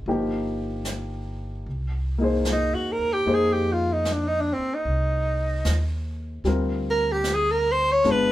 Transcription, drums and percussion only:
0.05 brush sweep
0.85 snare, hi-hat pedal
1.65 brush sweep
2.45 snare, hi-hat pedal
3.25 brush sweep
4.05 snare, hi-hat pedal
4.85 brush sweep
5.65 snare, hi-hat pedal
6.45 brush sweep, snare
7.24 snare, hi-hat pedal
8.04 brush sweep, snare

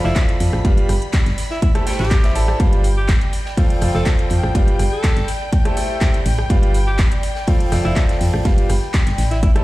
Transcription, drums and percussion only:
0.04 snare
0.16 kick, snare, clap, closed hi-hat, ride
0.29 closed hi-hat
0.40 open hi-hat, ride
0.53 cross-stick, ride
0.65 kick, closed hi-hat, ride
0.77 closed hi-hat, ride
0.89 cross-stick, open hi-hat, ride
1.02 closed hi-hat
1.13 kick, snare, clap, closed hi-hat, ride
1.26 snare, closed hi-hat
1.38 snare, open hi-hat, ride
1.50 snare
1.62 kick, closed hi-hat, ride
1.75 cross-stick, closed hi-hat
1.86 snare, open hi-hat, ride
1.93 snare, ride
1.99 snare, ride
2.05 snare, ride
2.11 kick, snare, clap, closed hi-hat, ride
2.24 snare, closed hi-hat, ride
2.35 open hi-hat, ride
2.48 cross-stick, ride
2.60 kick, closed hi-hat, ride
2.73 closed hi-hat, ride
2.84 open hi-hat, ride
3.08 kick, snare, clap, closed hi-hat, ride
3.21 closed hi-hat, ride
3.33 open hi-hat, ride
3.45 snare
3.57 kick, closed hi-hat, open hi-hat
3.70 closed hi-hat
3.81 cross-stick, open hi-hat, ride
3.94 snare
4.05 kick, snare, clap, closed hi-hat, ride
4.19 closed hi-hat
4.30 open hi-hat, ride
4.43 cross-stick, ride
4.55 kick, closed hi-hat, ride
4.67 closed hi-hat, ride
4.79 cross-stick, open hi-hat, ride
5.03 kick, snare, clap, closed hi-hat, ride
5.17 snare, closed hi-hat
5.28 snare, open hi-hat, ride
5.53 kick, closed hi-hat, ride
5.65 cross-stick, closed hi-hat
5.77 open hi-hat, ride
6.01 kick, snare, clap, closed hi-hat, ride
6.14 closed hi-hat
6.26 open hi-hat, ride
6.38 cross-stick, ride
6.50 kick, closed hi-hat, ride
6.63 closed hi-hat, ride
6.74 open hi-hat, ride
6.98 kick, snare, clap, closed hi-hat, ride
7.12 closed hi-hat, ride
7.23 open hi-hat, ride
7.35 snare
7.47 kick, closed hi-hat, open hi-hat
7.60 closed hi-hat
7.72 cross-stick, snare, open hi-hat, ride
7.85 ride
7.96 kick, clap, closed hi-hat, ride
8.09 snare, closed hi-hat
8.20 open hi-hat
8.34 cross-stick
8.45 kick, snare, closed hi-hat, ride
8.58 closed hi-hat, ride
8.70 cross-stick, open hi-hat, ride
8.94 kick, snare, clap, closed hi-hat, ride
9.07 snare, closed hi-hat
9.18 snare, open hi-hat, ride
9.31 snare, closed hi-hat
9.43 kick, closed hi-hat, ride
9.56 cross-stick, closed hi-hat

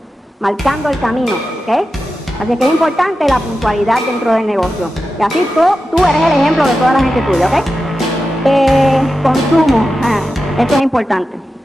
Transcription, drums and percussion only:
0.59 kick, open hi-hat
0.93 kick
1.27 cross-stick, open hi-hat
1.94 kick, open hi-hat
2.28 kick
2.61 cross-stick, open hi-hat
3.28 kick, open hi-hat
3.62 kick
3.96 cross-stick, open hi-hat
4.63 kick, open hi-hat
4.96 kick
5.30 cross-stick, open hi-hat
5.97 kick, crash
6.64 snare, open hi-hat
6.99 kick
7.33 open hi-hat
7.66 kick
7.99 snare, open hi-hat
8.67 kick, open hi-hat
9.35 snare, open hi-hat
9.69 kick
10.03 open hi-hat
10.36 kick
10.69 snare, open hi-hat

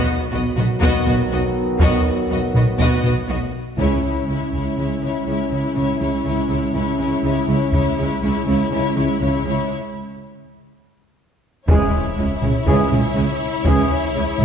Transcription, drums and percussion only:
0.58 taiko low-mid
0.82 taiko
1.06 taiko low-mid
1.80 taiko
2.54 taiko low-mid
2.79 taiko
3.03 taiko low-mid
3.77 taiko
4.51 taiko
7.72 taiko
8.46 taiko
11.68 taiko
12.42 taiko low-mid
12.67 taiko
12.91 taiko low-mid
13.65 taiko
14.38 taiko low-mid

